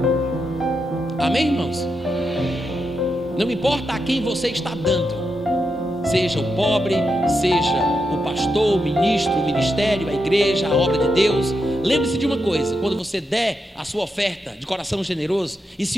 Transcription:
grand piano
Already playing: C2
0.04 C5
0.32 E3
0.60 C4 G5
0.90 E3
1.19 F2 F5
1.48 F3
1.77 C4
2.05 F3 D5
2.36 C2 D5
2.68 F3
2.98 C4 C5
3.31 F3
3.62 C2
3.92 E3
4.23 C4
4.55 E3
4.85 A1 C5
5.18 F3
5.46 C4 F5
5.77 F3
6.04 A1 E5
6.35 A2
6.63 C4 D5
6.93 F3 E5
7.08 G5
7.23 D2 F5
7.52 F3 A5
7.67 G5
7.80 D4 A5
8.11 F3
8.38 D2 G5
8.68 F3
8.96 G4 F5
9.26 F3 G5
9.55 C2 E5
9.83 G3
10.12 G4
10.41 G3 D5
10.71 C2 C5
10.86 A4
11.00 C4 F4 A#4
11.17 A4
11.30 C2 G4
11.62 C4 E4
11.93 F2 A#4
12.25 A3
12.54 F4 A4
12.86 A3

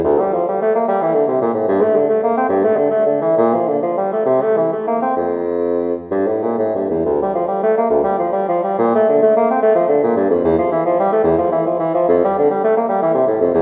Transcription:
bassoon
0.04 D2
0.20 G3
0.33 F3
0.48 G3
0.62 A3
0.75 A#3
0.88 G3
1.02 E3
1.14 D3
1.28 C3
1.41 A#2
1.54 A2
1.68 G2
1.81 A3
1.96 D3
2.09 A3
2.23 A#3
2.37 C4
2.49 G2
2.64 A3
2.77 D3
2.91 A3
3.06 D3
3.21 E3
3.37 A#2
3.54 F3
3.68 D3
3.83 F3
3.97 G3
4.12 A3
4.26 C3
4.41 A3
4.56 E3
4.72 A3
4.87 A#3
5.02 C4
5.16 F2
6.11 G2
6.27 A2
6.43 A#2
6.58 A2
6.75 G2
6.90 E2
7.06 D2
7.22 G3
7.35 F3
7.48 G3
7.63 A3
7.77 A#3
7.90 D2
8.04 G3
8.18 F3
8.32 G3
8.48 F3
8.63 G3
8.78 A#2
8.95 A3
9.09 D3
9.22 A3
9.36 A#3
9.50 C4
9.62 A3
9.75 F3
9.89 D3
10.03 A#2
10.16 G2
10.30 F2
10.44 E2
10.58 F3
10.72 E3
10.85 F3
10.99 G3
11.12 A3
11.24 E2
11.38 F3
11.52 E3
11.66 F3
11.79 E3
11.94 F3
12.08 F2
12.24 G3
12.38 D3
12.50 G3
12.64 A3
12.77 A#3
12.89 G3
13.02 E3
13.14 C3
13.27 A2
13.41 F2
13.54 E2

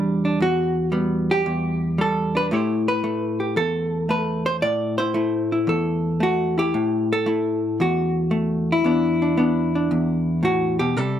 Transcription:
hollow-body jazz guitar
Already playing: E2 G3 D4 G4
0.25 D4
0.40 E2 F#4
0.92 G3 B3
1.31 G4
1.46 E2
1.98 G3 A4
2.35 D4 B4
2.51 A2 A3 E4 G4 C5
2.88 B4
3.04 A3
3.40 G4
3.56 E2 A4
4.09 A3 B4
4.46 C5
4.62 A2 D5
4.98 E4 C5
5.14 A3 E4
5.52 E4
5.67 E2 A4
6.20 A3 F#4
6.58 E4 G4
6.74 A2
7.13 A4
7.26 A3 E4
7.80 E2 F#4
8.31 A3
8.72 E4
8.84 E2 B3 D4
9.22 D4
9.37 B3 D4
9.75 D4
9.91 E2
10.43 A2 F#4
10.79 B2 G4
10.97 C3 G3 A4

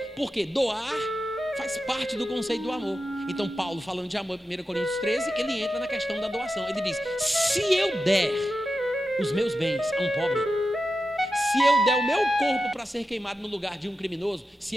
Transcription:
clarinet
0.91 A4
1.38 D#5
1.53 C#5
1.84 C5
2.16 G#4
2.49 D#4
2.82 C#4
4.73 B4
5.04 C#5
5.18 E5
5.32 D#5
5.48 E5
5.61 D#5
5.89 C#5
6.18 D#5
6.33 F#5
6.46 E5
6.75 D#5
6.91 C#5
7.05 B4
7.21 D#5
7.34 E5
7.50 C#5
7.62 D#5
7.78 C#5
7.92 B4
8.22 G#4
8.51 A4
8.66 C#5
8.79 B4
8.94 C#5
9.07 C5
9.22 G#4
9.35 A#4
9.64 C5
9.79 D#5
9.92 C#5
10.21 B4
10.35 A4
10.46 G#4
10.75 E5
11.18 F#5
11.32 G#5
11.60 B5
11.88 A5
12.16 G#5
12.42 F#5

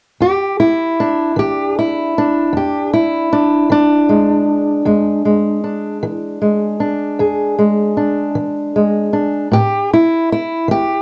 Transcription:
steel-string acoustic guitar
0.20 E2 G4
0.60 E4
1.00 D4
1.36 E3 G4
1.79 E4
2.18 D4
2.53 E2
2.57 G4
2.93 E4
3.33 D4
3.70 E3 D4
4.09 G#3
4.85 E2 G#3
5.25 G#3
5.64 D4
6.03 E3
6.42 G#3
6.80 D4
7.19 E2 G#4
7.59 G#3
7.97 D4
8.35 E3
8.76 G#3
9.13 D4
9.52 A2 G4
9.93 E4
10.32 E4
10.68 E3 G4

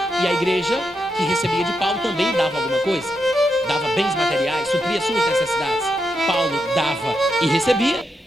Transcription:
violin
Already playing: G4
0.11 F4
0.30 A#4
0.45 A4
0.63 A#4
0.79 F4
0.96 G4
1.12 A4
1.29 A#4
1.46 A4
1.63 F4
1.81 G4
1.98 F4
2.17 E4
2.35 C5
2.54 A#4
2.71 C5
2.87 E4
3.04 A#4
3.18 C5
3.35 D5
3.51 C5
3.66 A#4
3.84 A4
3.99 G4
4.17 F4
4.34 C5
4.51 A#4
4.67 C5
4.83 F4
5.00 A4
5.15 A#4
5.31 C5
5.48 A#4
5.66 A4
5.82 G4
6.00 F4
6.17 E4
6.36 C#5
6.52 A#4
6.68 C#5
6.84 E4
7.01 A4
7.16 C#5
7.32 A#4
7.49 A4
7.65 G4
7.82 F4

